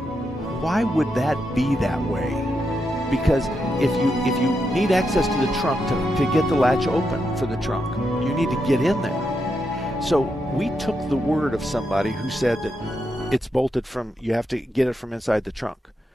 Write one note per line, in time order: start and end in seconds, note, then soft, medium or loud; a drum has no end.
0.00 1.46 A1 medium
0.00 3.64 A1 medium
0.00 0.27 E2 soft
0.00 3.01 A2 soft
0.00 0.42 B2 medium
0.00 0.21 E3 soft
0.00 3.06 B3 soft
0.00 0.20 B3 medium
0.00 0.41 B3 medium
0.00 3.10 E4 soft
0.00 0.40 B4 medium
0.00 3.15 C#5 soft
0.00 0.18 B5 medium
0.06 0.39 E4 soft
0.06 0.39 C#5 soft
0.20 0.41 C#3 medium
0.20 0.40 A3 soft
0.39 1.50 A2 medium
0.39 0.59 E3 medium
0.39 1.50 A3 medium
0.39 1.35 A3 medium
0.39 0.59 B3 medium
0.39 0.75 E4 soft
0.39 1.47 A4 medium
0.39 0.75 C#5 medium
0.39 0.78 C#6 medium
0.58 0.78 C#3 medium
0.58 0.78 A3 soft
0.76 0.94 E3 soft
0.76 0.94 B3 soft
0.76 1.37 B3 soft
0.76 1.14 B5 medium
0.94 1.13 C#3 medium
0.94 1.13 A3 soft
1.11 1.31 E3 medium
1.11 1.31 B3 medium
1.11 1.50 C#6 medium
1.15 1.47 E4 soft
1.15 1.47 C#5 soft
1.32 1.50 C#3 medium
1.32 1.50 A3 medium
1.48 3.59 A1 medium
1.48 2.20 B2 medium
1.48 1.66 E3 medium
1.48 2.19 B3 medium
1.48 1.66 B3 medium
1.48 2.21 B4 loud
1.48 3.63 A5 medium
1.52 2.21 B3 medium
1.68 1.86 C#3 medium
1.68 1.86 A3 medium
1.85 2.42 E2 soft
1.85 2.03 E3 medium
1.85 2.04 B3 medium
2.04 2.21 C#3 medium
2.04 2.21 A3 medium
2.18 2.55 C#3 medium
2.18 2.37 E3 medium
2.18 2.37 B3 medium
2.18 2.56 C#4 medium
2.18 2.55 C#4 medium
2.18 2.52 E4 soft
2.18 2.55 C#5 medium
2.18 2.53 C#5 medium
2.37 2.55 C#3 medium
2.37 2.55 A3 medium
2.53 3.43 E3 medium
2.53 2.73 E3 medium
2.53 2.73 B3 medium
2.53 3.45 E4 medium
2.53 2.88 E4 medium
2.53 2.88 C#5 medium
2.53 3.46 E5 loud
2.70 2.90 C#3 medium
2.70 2.90 A3 medium
2.89 3.08 E3 medium
2.89 3.07 B3 medium
2.89 3.49 B3 medium
3.07 3.27 C#3 medium
3.07 3.27 A3 medium
3.25 3.45 E3 medium
3.25 3.45 B3 medium
3.25 3.60 E4 soft
3.25 3.60 C#5 medium
3.44 5.73 B2 medium
3.44 3.63 C#3 medium
3.44 3.64 G#3 medium
3.44 3.63 A3 medium
3.44 3.63 G#4 medium
3.44 3.64 G#4 medium
3.44 3.64 G#5 medium
3.50 5.65 F#3 medium
3.55 5.77 D4 medium
3.59 5.75 B1 medium
3.59 3.80 F#3 medium
3.59 3.80 C#4 medium
3.59 4.67 B4 loud
3.59 4.71 B5 loud
3.59 7.49 C#6 medium
3.64 5.75 B1 medium
3.64 4.72 B3 loud
3.64 4.70 B4 medium
3.64 4.00 G#5 medium
3.80 3.99 D3 medium
3.80 3.99 D4 medium
3.98 4.57 F#2 medium
3.98 4.17 F#3 medium
3.98 4.17 C#4 medium
3.98 4.34 F#5 medium
4.15 4.34 D3 medium
4.15 4.34 D4 medium
4.33 4.51 F#3 medium
4.33 4.51 C#4 medium
4.33 4.68 D4 medium
4.33 4.68 C#5 soft
4.33 4.71 E5 medium
4.51 4.71 D3 medium
4.51 4.71 D4 medium
4.68 4.88 F#3 medium
4.68 5.78 G#3 loud
4.68 5.79 G#3 loud
4.68 4.88 C#4 medium
4.68 5.04 D4 medium
4.68 5.79 G#4 loud
4.68 5.08 F#5 medium
4.68 5.76 G#5 loud
4.73 5.05 C#5 medium
4.87 5.07 D3 medium
4.87 5.07 D4 medium
5.06 5.24 F#3 medium
5.06 5.65 F#3 medium
5.06 5.24 C#4 medium
5.06 5.44 A5 medium
5.24 5.43 D3 medium
5.24 5.43 D4 medium
5.42 5.61 F#3 medium
5.42 5.61 C#4 medium
5.42 5.76 D4 medium
5.42 5.76 C#5 medium
5.42 5.79 B5 medium
5.59 7.90 A2 medium
5.59 5.78 D3 medium
5.59 5.78 D4 medium
5.66 7.82 F#3 medium
5.70 7.94 E4 medium
5.75 5.94 F#3 medium
5.75 5.94 C#4 medium
5.75 6.83 F#4 medium
5.75 6.84 F#4 medium
5.75 9.65 E5 medium
5.79 7.92 A1 medium
5.79 6.84 F#3 medium
5.79 6.86 F#5 loud
5.79 6.59 C#6 loud
5.94 6.13 E3 medium
5.94 6.13 E4 medium
6.12 6.71 E2 medium
6.12 6.31 F#3 medium
6.12 6.31 C#4 medium
6.30 6.49 E3 medium
6.30 6.49 E4 medium
6.49 6.67 F#3 medium
6.49 6.66 C#4 medium
6.49 6.83 E4 soft
6.49 6.83 C#5 medium
6.66 6.85 E3 medium
6.66 6.85 E4 medium
6.85 7.23 E3 medium
6.85 7.04 F#3 medium
6.85 7.04 C#4 medium
6.85 7.22 E4 medium
6.85 7.19 E4 medium
6.85 7.23 E4 medium
6.85 7.19 C#5 medium
6.85 7.23 E5 medium
6.85 7.23 A5 medium
7.03 7.22 E3 medium
7.03 7.22 E4 medium
7.23 7.81 F#3 medium
7.23 7.40 F#3 medium
7.23 7.40 C#4 medium
7.23 7.60 F#5 medium
7.41 7.60 E3 medium
7.41 7.59 E4 medium
7.59 7.78 F#3 medium
7.59 7.78 C#4 medium
7.59 7.92 E4 medium
7.59 7.92 C#5 soft
7.59 7.96 C#6 medium
7.79 10.24 B2 medium
7.79 7.96 E3 medium
7.79 7.96 E4 medium
7.83 10.15 F#3 soft
7.88 10.19 D4 soft
7.93 10.25 B1 medium
7.93 8.29 B2 medium
7.93 8.13 F#3 medium
7.93 8.13 B3 medium
7.93 8.29 B3 medium
7.93 8.30 B3 medium
7.93 8.29 B4 loud
7.93 10.24 D5 medium
7.93 9.05 B5 loud
8.14 8.32 D3 medium
8.14 8.32 C#4 medium
8.31 8.91 F#2 soft
8.31 9.07 D3 medium
8.31 8.50 F#3 medium
8.31 8.50 B3 medium
8.31 9.07 D4 medium
8.31 9.08 D4 medium
8.31 9.07 D5 loud
8.49 8.68 D3 medium
8.49 8.68 C#4 medium
8.66 8.85 F#3 medium
8.66 8.85 B3 medium
8.66 9.03 D4 soft
8.66 9.03 D5 soft
8.86 9.06 D3 medium
8.86 9.06 C#4 medium
9.05 9.87 E3 medium
9.05 9.25 F#3 medium
9.05 9.26 B3 medium
9.05 9.42 D4 soft
9.05 9.86 E4 medium
9.05 9.42 C#5 medium
9.05 9.87 E5 medium
9.05 10.26 G#5 medium
9.10 9.88 E4 medium
9.25 9.46 D3 soft
9.25 9.46 C#4 soft
9.46 10.11 F#3 soft
9.46 9.65 F#3 soft
9.46 9.65 B3 soft
9.67 9.87 D3 soft
9.67 9.87 C#4 soft
9.86 10.07 D3 medium
9.86 10.08 F#3 medium
9.86 10.08 B3 medium
9.86 10.24 D4 soft
9.86 10.08 D4 medium
9.86 10.25 C#5 soft
9.86 10.08 D5 medium
10.07 10.29 C#3 medium
10.07 10.28 D3 soft
10.07 12.75 D3 soft
10.07 10.29 C#4 medium
10.07 10.29 C#4 soft
10.07 10.29 C#4 medium
10.07 10.29 C#5 medium
10.16 12.77 F#3 soft
10.20 12.80 D4 soft
10.25 12.76 D2 medium
10.25 12.60 D2 medium
10.25 12.37 D3 medium
10.25 10.49 D3 medium
10.25 12.82 D5 soft
10.25 11.50 F#5 medium
10.29 10.49 A3 medium
10.29 11.59 D4 medium
10.29 12.42 D4 medium
10.29 11.59 D5 medium
10.51 10.72 F#3 soft
10.51 10.72 D4 soft
10.70 11.41 A2 soft
10.70 10.94 D3 soft
10.70 10.94 A3 soft
10.94 11.16 F#3 soft
10.94 11.16 D4 soft
11.15 11.37 D3 soft
11.15 11.37 A3 soft
11.15 11.54 D4 soft
11.15 11.54 D5 soft
11.39 11.60 F#3 soft
11.39 11.60 D4 soft
11.58 11.80 D3 soft
11.58 12.77 G#3 medium
11.58 11.80 A3 medium
11.58 11.96 D4 soft
11.58 11.96 D5 soft
11.58 11.97 B5 medium
11.58 12.77 G#6 medium
11.81 12.01 F#3 soft
11.81 12.01 D4 soft
12.00 12.20 D3 soft
12.00 12.65 F#3 soft
12.00 12.20 A3 soft
12.00 12.41 A5 medium
12.22 12.42 F#3 soft
12.22 12.42 D4 soft
12.40 12.62 D3 soft
12.40 12.62 A3 soft
12.40 12.77 D4 soft
12.40 12.77 D5 soft
12.40 12.80 G#5 soft
12.61 12.80 F#3 soft
12.61 12.80 D4 soft
12.79 12.88 A1 medium
12.79 12.88 A2 medium
12.79 13.36 A2 medium
12.79 12.87 C#4 medium
12.79 12.88 E4 medium
12.79 12.89 E4 medium
12.79 13.36 F#4 medium
12.79 12.89 A4 medium
12.79 13.36 F#6 medium
12.79 tam-tam medium
13.18 13.26 A1 medium
13.18 13.26 A2 medium
13.18 13.26 C#4 medium
13.18 13.26 E4 medium
13.18 13.36 E4 medium
13.18 13.28 E4 medium
13.18 13.29 A4 medium